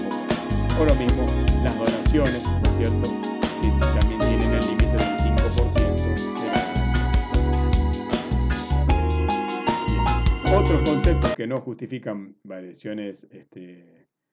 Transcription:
Already playing: reed electric piano B3 C#4 D#4 F4 G#4, violin section F4 D#5 G#5, grand piano C#5
0.11 clean electric guitar D#4 F4 B4, closed hi-hat
0.30 muted clean electric guitar stroke, muted fingered electric bass stroke, snare, clap, closed hi-hat, muted conga
0.50 fingered electric bass G#1, closed hi-hat, high conga
0.69 clean electric guitar D#4 F4 B4, closed hi-hat, low conga
0.88 muted clean electric guitar stroke, kick, snare, closed hi-hat
1.07 fingered electric bass B1, reed electric piano B3 C#4 D#4 F4 G#4, muted clean electric guitar stroke, kick, closed hi-hat
1.28 clean electric guitar D#4 F4 C#5, closed hi-hat
1.48 fingered electric bass C#2, muted clean electric guitar stroke, kick, closed hi-hat, muted conga, high conga
1.68 muted clean electric guitar stroke, closed hi-hat
1.86 muted fingered electric bass stroke, muted clean electric guitar stroke, snare, clap, closed hi-hat
2.05 fingered electric bass A#1, muted clean electric guitar stroke, kick, closed hi-hat, high conga
2.25 clean electric guitar D#4 F4 C#5, open hi-hat, muted conga, low conga
2.45 fingered electric bass F1, clean electric guitar D#4 F4 B4, closed hi-hat
2.63 fingered electric bass F#1, reed electric piano A3 C#4 D#4 F#4 G#4, clean electric guitar A#3 D#4 F#4, violin section F#4 D#5 A#5, kick, closed hi-hat
2.69 reed electric piano A#3
2.85 closed hi-hat
3.03 muted clean electric guitar stroke, closed hi-hat, muted conga, high conga
3.23 clean electric guitar A#3 D#4 G#4, closed hi-hat
3.43 muted clean electric guitar stroke, muted fingered electric bass stroke, snare, clap, closed hi-hat, muted conga
3.63 fingered electric bass C#2, closed hi-hat, high conga
3.81 clean electric guitar A#3 D#4 F#4, grand piano C#5, closed hi-hat, low conga
4.01 muted clean electric guitar stroke, kick, closed hi-hat
4.20 fingered electric bass A#1, reed electric piano A3 C#4 D#4 F#4 G#4, grand piano D#5, muted clean electric guitar stroke, closed hi-hat, muted conga
4.26 reed electric piano A#3
4.40 clean electric guitar A#3 D#4 G#4, closed hi-hat
4.60 closed hi-hat, high conga
4.79 fingered electric bass C2, muted clean electric guitar stroke, kick, closed hi-hat
4.98 grand piano F5, muted clean electric guitar stroke, snare, clap, closed hi-hat, muted conga
5.18 fingered electric bass C#2, muted clean electric guitar stroke, closed hi-hat, high conga
5.37 fingered electric bass F1, clean electric guitar A#3 D#4 F#4, grand piano C#5, kick, open hi-hat, muted conga, low conga
5.57 clean electric guitar A#3 D#4 F#4, kick, closed hi-hat
5.75 fingered electric bass E1, clean electric guitar G#3 D4 F#4, reed electric piano B3 D4 E4 F#4, violin section G#4 F#5 B5, grand piano D5, kick, closed hi-hat, muted conga
5.79 reed electric piano G4
5.85 reed electric piano G#4
5.97 closed hi-hat
6.16 muted clean electric guitar stroke, closed hi-hat, muted conga, high conga
6.35 clean electric guitar G#3 D4 F#4, closed hi-hat
6.48 grand piano F5
6.53 grand piano F#5, muted clean electric guitar stroke, muted fingered electric bass stroke, snare, clap, closed hi-hat
6.75 fingered electric bass B1, closed hi-hat, high conga
6.94 clean electric guitar G#3 D4 F#4, closed hi-hat, muted conga, low conga
7.13 muted clean electric guitar stroke, kick, snare, closed hi-hat
7.32 fingered electric bass C#2, reed electric piano B3 D4 E4 F#4 B4, muted clean electric guitar stroke, kick, closed hi-hat, muted conga
7.53 clean electric guitar G#3 D4 G#4, closed hi-hat
7.72 fingered electric bass D2, muted clean electric guitar stroke, kick, closed hi-hat, high conga
7.91 muted clean electric guitar stroke, closed hi-hat
8.11 muted clean electric guitar stroke, muted fingered electric bass stroke, snare, clap, closed hi-hat, muted conga
8.31 fingered electric bass B1, muted clean electric guitar stroke, closed hi-hat, high conga
8.50 clean electric guitar G#3 D4 G#4, open hi-hat, low conga
8.70 fingered electric bass C#2, clean electric guitar G#3 D4 F#4, closed hi-hat
8.88 fingered electric bass D#2, clean electric guitar F#3 C4 F4, reed electric piano C4 D#4 F4 F#4 A4, violin section F#4 C6 F6, grand piano G#5, kick, closed hi-hat, muted conga
8.98 reed electric piano A#4
9.10 closed hi-hat
9.28 grand piano G#5, muted clean electric guitar stroke, closed hi-hat, muted conga, high conga
9.48 clean electric guitar F#3 C4 F#4, closed hi-hat
9.67 grand piano A#5, muted clean electric guitar stroke, muted fingered electric bass stroke, snare, clap, closed hi-hat, muted conga
9.88 fingered electric bass A#1, closed hi-hat, high conga
9.99 grand piano A#5
10.06 clean electric guitar F#3 C4 F4, grand piano G#5, closed hi-hat, muted conga, low conga
10.26 muted clean electric guitar stroke, kick, closed hi-hat
10.43 fingered electric bass C2, reed electric piano C4 D#4 F#4 A#4, grand piano F#5, muted clean electric guitar stroke, closed hi-hat, muted conga
10.65 clean electric guitar F#3 C4 F#4, closed hi-hat
10.85 muted clean electric guitar stroke, closed hi-hat, muted conga, high conga
11.04 fingered electric bass C#2, muted clean electric guitar stroke, kick, closed hi-hat
11.23 grand piano D#5, muted clean electric guitar stroke, snare, clap, closed hi-hat, muted conga

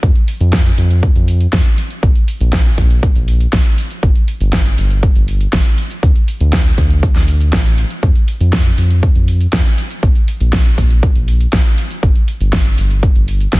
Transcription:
0.03 analog synth bass F2, kick, closed hi-hat
0.16 closed hi-hat
0.28 open hi-hat
0.41 analog synth bass F2, closed hi-hat
0.53 kick, snare, closed hi-hat
0.66 closed hi-hat
0.78 analog synth bass F2, open hi-hat
0.91 closed hi-hat
1.03 kick, closed hi-hat
1.16 analog synth bass F2, closed hi-hat
1.28 open hi-hat
1.41 closed hi-hat
1.53 analog synth bass F2, kick, snare, closed hi-hat
1.66 closed hi-hat
1.78 open hi-hat
1.91 closed hi-hat
2.03 analog synth bass A#1, kick, closed hi-hat
2.16 closed hi-hat
2.28 open hi-hat
2.40 analog synth bass A#1, closed hi-hat
2.53 kick, snare, closed hi-hat
2.65 closed hi-hat
2.78 analog synth bass A#1, kick, open hi-hat
2.90 closed hi-hat
3.03 kick, closed hi-hat
3.15 analog synth bass A#1, closed hi-hat
3.28 open hi-hat
3.41 closed hi-hat
3.53 analog synth bass A#1, kick, snare, closed hi-hat
3.66 closed hi-hat
3.78 open hi-hat
3.90 closed hi-hat
4.03 analog synth bass G1, kick, closed hi-hat
4.16 closed hi-hat
4.28 open hi-hat
4.41 analog synth bass G1, closed hi-hat
4.53 kick, snare, closed hi-hat
4.66 closed hi-hat
4.78 analog synth bass G1, open hi-hat
4.91 closed hi-hat
5.03 kick, closed hi-hat
5.15 analog synth bass G1, closed hi-hat
5.28 open hi-hat
5.41 closed hi-hat
5.53 analog synth bass G1, kick, snare, closed hi-hat
5.66 closed hi-hat
5.78 open hi-hat
5.91 closed hi-hat
6.03 analog synth bass D2, kick, closed hi-hat
6.16 closed hi-hat
6.28 open hi-hat
6.41 analog synth bass D2, closed hi-hat
6.53 kick, snare, closed hi-hat
6.66 closed hi-hat
6.78 analog synth bass D2, kick, open hi-hat
6.91 closed hi-hat
7.03 kick, closed hi-hat
7.15 analog synth bass D2, snare, closed hi-hat
7.28 open hi-hat
7.41 closed hi-hat
7.53 analog synth bass A1, kick, snare, closed hi-hat
7.66 closed hi-hat
7.78 open hi-hat
7.91 closed hi-hat
8.03 analog synth bass F2, kick, closed hi-hat
8.16 closed hi-hat
8.28 open hi-hat
8.40 analog synth bass F2, closed hi-hat
8.53 kick, snare, closed hi-hat
8.66 closed hi-hat
8.78 analog synth bass F2, open hi-hat
8.91 closed hi-hat
9.03 kick, closed hi-hat
9.15 analog synth bass F2, closed hi-hat
9.28 open hi-hat
9.41 closed hi-hat
9.53 analog synth bass F2, kick, snare, closed hi-hat
9.66 closed hi-hat
9.78 open hi-hat
9.91 closed hi-hat
10.03 analog synth bass A#1, kick, closed hi-hat
10.15 closed hi-hat
10.28 open hi-hat
10.40 analog synth bass A#1, closed hi-hat
10.53 kick, snare, closed hi-hat
10.66 closed hi-hat
10.78 analog synth bass A#1, kick, open hi-hat
10.91 closed hi-hat
11.03 kick, closed hi-hat
11.15 analog synth bass A#1, closed hi-hat
11.28 open hi-hat
11.41 closed hi-hat
11.53 analog synth bass A#1, kick, snare, closed hi-hat
11.66 closed hi-hat
11.78 open hi-hat
11.91 closed hi-hat
12.03 analog synth bass G1, kick, closed hi-hat
12.16 closed hi-hat
12.28 open hi-hat
12.40 analog synth bass G1, closed hi-hat
12.53 kick, snare, closed hi-hat
12.66 closed hi-hat
12.78 analog synth bass G1, open hi-hat
12.91 closed hi-hat
13.03 kick, closed hi-hat
13.15 analog synth bass G1, closed hi-hat
13.28 open hi-hat
13.41 closed hi-hat
13.53 analog synth bass G1, kick, snare, closed hi-hat

